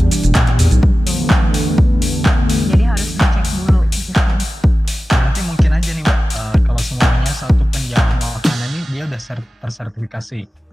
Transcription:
Already playing: B2 E3 G3 D4 G4
0.11 open hi-hat, shaker
0.23 E1, closed hi-hat, shaker
0.35 kick, clap, closed hi-hat, shaker
0.47 clap, closed hi-hat
0.59 E2, open hi-hat, shaker
0.71 B1, closed hi-hat, shaker
0.83 E2 D3 A3 B3, kick
1.07 open hi-hat
1.30 kick, clap
1.54 open hi-hat
1.78 kick
2.02 open hi-hat
2.26 kick, clap
2.49 open hi-hat
2.73 kick
2.97 open hi-hat
3.21 kick, clap
3.45 open hi-hat
3.68 kick
3.92 open hi-hat
4.16 kick, clap
4.28 clap
4.40 open hi-hat
4.64 kick
4.88 open hi-hat
5.11 kick, clap
5.35 open hi-hat
5.59 kick
5.83 open hi-hat
6.07 kick, clap
6.30 open hi-hat
6.54 kick
6.78 open hi-hat
7.02 kick, clap
7.26 open hi-hat
7.49 kick
7.73 open hi-hat
7.97 kick, clap
8.09 clap
8.21 open hi-hat
8.45 snare, crash

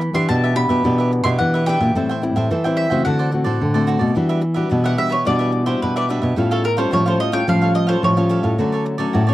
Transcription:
Already playing: E3 B5
0.01 muted cavaquinho stroke
0.13 E3 B3 D4 G4 B4 E5 C6
0.28 B2 D4 G4 B4 E5 A5
0.44 G4 B4 E5
0.55 B3 D4 G4 B5
0.69 B2 G4 B4 E5
0.84 B2 E3 B3 D4 G4 B4 E5
0.98 G4 B4 E5
1.12 muted cavaquinho stroke
1.24 B2 B3 D4 G4 B4 E5 C6
1.39 B2 E3 F#5
1.54 G4 B4 E5
1.66 B3 D4 G4 B4 E5 G5
1.80 A#2 G4 B4 E5
1.95 A2 G3 C4 E4 A4 C5 E5 G5
2.09 C5 E5 G5
2.22 G3 C4 E4, muted cavaquinho stroke
2.36 A2 C5 E5 G5
2.51 E3 A4 C5 E5 G5
2.64 G3 C4 E4 C5 E5 G5
2.77 E5
2.90 C#3 A3 C4 F#4 C5 E5 G5
3.05 D3 F#4 A4 C5 D5 F#5
3.19 A4 C5 D5
3.31 A3 C4 F#4, muted cavaquinho stroke
3.44 A2 A4 C5 D5
3.61 A2 D3
3.74 A3 C4 F#4 A4 C5 D5
3.87 F#4 A4 C5 D5
3.99 B2 A4 C5 D5
4.15 E3 G3 D4 F#4 G4 B4 E5
4.29 G4 B4 E5
4.41 muted cavaquinho stroke
4.54 G3 D4 F#4 G4 B4 E5
4.70 B2 D4 G4 B4 E5
4.84 G4 B4 E5 F#5
4.97 G3 D4 F#4 E5
5.10 G4 B4 C#5 E5
5.25 B2 E3 G3 D4 F#4 G4 B4 D5 E5
5.39 G4 B4 E5
5.52 muted cavaquinho stroke
5.66 G3 D4 F#4 G4 B4 C5 E5
5.82 B2 B4
5.96 G4 B4 D5 E5
6.09 G3 D4 F#4 G4 B4 E5
6.22 B2 G4 B4 E5
6.36 A2 G3 C#4 F4 G4 A4 C#5 F5
6.51 A4 C#5 F5
6.64 A#4, muted cavaquinho stroke
6.77 G3 C#4 F4 A4 C5 C#5 F5
6.91 A2 F3 G4 A4 C#5 F5
7.06 G3 C#4 F4 A4 C5 C#5 F5
7.20 D#5
7.32 G3 C#4 F4 A4 C#5 F5 G5
7.47 A2 F3 G3 C#4 F4 G4 A4 C#5 F5
7.62 A4 C#5 F5
7.74 D#5, muted cavaquinho stroke
7.87 G3 C#4 F4 A4 C5 C#5 F5
8.03 A2 F3 C#5
8.17 G3 C#4 F4 A4 C#5 F5
8.29 G4 A4 C#5 F5
8.43 A2 A4 C#5 F5
8.58 D3 F#3 A3 C#4 F#4 A4 C#5 D5
8.72 A4 C#5 D5
8.86 muted cavaquinho stroke
8.98 F#3 A3 C#4 A4 C#5 D5
9.13 A2 F#4 A4 C#5 D5
9.27 F#3 A3 C#4 A4 C#5 D5

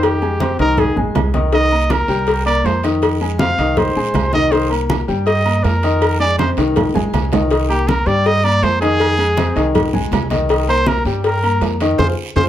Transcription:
Already playing: F2 D#3 D#4 D#5
0.03 G4, cowbell, high conga, low agogo
0.22 G#3 G#4 G#5, high conga, low agogo
0.40 C4 C5 C6, cowbell, high conga, low timbale, low agogo
0.59 C2 D#3 D#4 A#4 D#5, cowbell, high conga
0.77 G#4, cowbell, high conga, low conga, low agogo
0.96 A#1 G#3 G#4 G#5, high conga, low conga
1.15 C2, cowbell, high conga, low timbale, low agogo
1.34 D#3 D#4 D#5, cowbell, high conga
1.52 D#3 D#4 D#5, cowbell, high conga, low agogo, long guiro
1.72 A#3 A#4 A#5, high conga, low agogo
1.90 A#4, cowbell, high conga, low timbale, low agogo, short guiro
2.08 C2 G3 G4 G5, high conga, short guiro
2.27 cowbell, high conga, low agogo, long guiro
2.45 A#3 A#4 D5 A#5, high conga, low agogo
2.64 F2 C5, cowbell, high conga, low timbale, short guiro
2.83 D#3 D#4 D#5, cowbell, high conga, low agogo, short guiro
3.02 cowbell, high conga, low agogo, long guiro
3.21 G#3 G#4 G#5, high conga, low agogo
3.39 C4 C5 F5 C6, cowbell, high conga, low timbale, low agogo, short guiro
3.58 C2 D#3 D#4 D#5, cowbell, high conga, short guiro
3.77 C5, cowbell, high conga, low conga, low agogo, long guiro
3.95 A#1 G#3 G#4 G#5, high conga
4.14 C2, cowbell, high conga, low timbale, low agogo, short guiro
4.33 D#3 D#4 D#5, cowbell, high conga, short guiro
4.51 D#3 D#4 C5 D#5, cowbell, high conga, low agogo, long guiro
4.69 A#3 A#4 A#5, high conga, low agogo
4.90 cowbell, high conga, low timbale, low agogo, short guiro
5.08 G2 G3 G4 G5, high conga, short guiro
5.27 D#5, cowbell, high conga, low agogo, long guiro
5.45 A#3 A#4 A#5, high conga, low agogo
5.64 F2 A#4, cowbell, high conga, low timbale, short guiro
5.83 D#3 D#4 D#5, cowbell, high conga, low agogo, short guiro
6.02 cowbell, high conga, low agogo, long guiro
6.20 G#3 G#4 D5 G#5, high conga, low agogo
6.38 C4 C5 C6, cowbell, high conga, high timbale, low agogo, short guiro
6.57 C2 D#3 D#4 D#5, cowbell, high conga, high timbale, short guiro
6.76 cowbell, high conga, low conga, low timbale, low agogo, long guiro
6.94 A#1 G#3 G#4 G#5, high conga, low conga, low timbale
7.13 C2, cowbell, high conga, low timbale, low agogo, short guiro
7.32 D#3 D#4 D#5, cowbell, high conga, low timbale, short guiro
7.50 D#3 D#4 D#5, cowbell, high conga, low agogo, long guiro
7.69 A#3 G4 A#4 A#5, high conga, low agogo
7.87 A#4, cowbell, high conga, low timbale, low agogo, short guiro
8.06 G2 G3 G4 D5 G5, high conga, short guiro
8.24 D#5, cowbell, high conga, low agogo, long guiro
8.44 A#3 A#4 D5 A#5, high conga, low agogo
8.62 F2 C5, cowbell, high conga, low timbale, short guiro
8.81 D#3 D#4 G#4 D#5, cowbell, high conga, low agogo, short guiro
8.99 cowbell, high conga, low agogo, long guiro
9.18 G#3 G#4 G#5, high conga, low agogo
9.37 C4 C5 C6, cowbell, high conga, low timbale, low agogo, short guiro
9.56 C2 D#3 D#4 D#5, cowbell, high conga, short guiro
9.75 cowbell, high conga, low conga, low agogo, long guiro
9.93 G#3 G#4 G#5, high conga, low conga
10.11 C2, cowbell, high conga, low timbale, low agogo, short guiro
10.30 D#3 D#4 D#5, cowbell, high conga, short guiro
10.49 D#3 D#4 D#5, cowbell, high conga, low agogo, long guiro
10.68 A#3 A#4 C5 A#5, high conga, low agogo
10.86 A#4, cowbell, high conga, low timbale, low agogo, short guiro
11.05 G2 G3 G4 G5, high conga, short guiro
11.24 A#4, cowbell, high conga, low agogo, long guiro
11.43 A#3 A#4 A#5, high conga, low agogo
11.61 F2, cowbell, high conga, low timbale, short guiro
11.80 D#3 D#4 D#5, cowbell, high conga, low agogo, short guiro
11.99 F2 F4 G#4 C5, cowbell, high conga, high timbale, long guiro
12.36 F2 F4 G#4 C5, cowbell, high conga, high timbale, long guiro

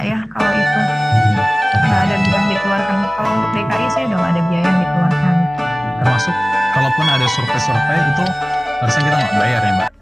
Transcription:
0.40 D2 D4 A4 D5 F#5
0.66 F#5
0.72 G5
0.80 F#5
0.88 D4 A4 D5 F#5
1.36 D4 A4 D5 F#5 A5
1.62 G5
1.83 E2 D4 G#4 B4 E5 F#5
2.09 E5
2.31 D4 G#4 B4 E5
2.55 D5
2.77 D4 G#4 B4 E5
3.03 G#4 B4 E5
3.24 A1 E4 A4 C#5 E5
3.71 E4 A4 C#5 E5
3.96 A4 C#5 E5
4.17 E4 A4 C#5 E5
4.64 D2 D4 A4 D5 F#5
5.11 D4 A4 D5 F#5
5.58 B1 D4 A4 D5 F#5
5.84 A1
6.05 G1 D4 A4 B4 G5
6.31 A5
6.52 D4 A4 B4 G5
7.00 D4 A4 B4 G5 C#6
7.25 A4 B4 G5 B5
7.47 D2 D4 A4 D5 F#5 A5
7.75 G5
7.95 D4 A4 D5 F#5
8.21 F#5
8.41 D4 A4 D5 F#5
8.66 A4 D5 F#5
8.88 A1 D4 A4 D5 F#5
9.12 F#5
9.19 E5
9.25 F#5
9.35 D4 A4 D5 F#5
9.80 A1 C#5 E5 A5 B5

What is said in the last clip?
ya kalau itu hmm, nggak okay. ada biaya yang dikeluarkan. Kalau untuk DKI sih udah nggak ada biaya yang dikeluarkan. Termasuk kalaupun ada survei-survei itu harusnya kita nggak bayar ya mbak?